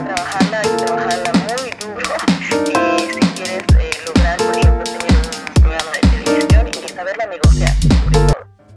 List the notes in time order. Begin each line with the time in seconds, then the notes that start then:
Already playing: G1
0.17 finger snap, open hi-hat
0.32 G1, closed hi-hat
0.40 snare
0.55 G1
0.64 A#3 F4 A4, open hi-hat
0.79 closed hi-hat
0.87 G1, closed hi-hat
1.11 open hi-hat
1.25 finger snap, closed hi-hat
1.34 snare
1.49 closed hi-hat
1.58 open hi-hat
1.72 finger snap
1.81 C2, closed hi-hat
2.04 finger snap, open hi-hat
2.19 C2, closed hi-hat
2.28 snare
2.43 C2
2.51 D4 D#4 A#4, open hi-hat
2.66 closed hi-hat
2.75 D2 E4 F4 C5, closed hi-hat
2.98 finger snap, open hi-hat
3.13 closed hi-hat
3.22 snare
3.36 closed hi-hat
3.45 open hi-hat
3.60 finger snap
3.69 G1, kick, closed hi-hat
3.92 finger snap, open hi-hat
4.07 G1, closed hi-hat
4.16 kick, snare
4.30 G1
4.39 A#3 F4 A4, open hi-hat
4.54 closed hi-hat
4.62 G1, kick, closed hi-hat
4.86 open hi-hat
5.00 finger snap, closed hi-hat
5.09 kick, snare
5.24 closed hi-hat
5.32 open hi-hat
5.47 finger snap
5.56 C2, kick, closed hi-hat
5.79 finger snap, open hi-hat
5.94 C2, closed hi-hat
6.03 kick, snare
6.18 C2
6.26 D4 D#4 A#4, open hi-hat
6.41 closed hi-hat
6.50 D2, kick, closed hi-hat
6.73 D2, finger snap, open hi-hat
6.88 A1, closed hi-hat
7.44 G1, kick, closed hi-hat, crash
7.67 finger snap, open hi-hat
7.82 G1, closed hi-hat
7.90 kick, snare
8.05 G1
8.14 A#3 F4 A4, open hi-hat
8.29 closed hi-hat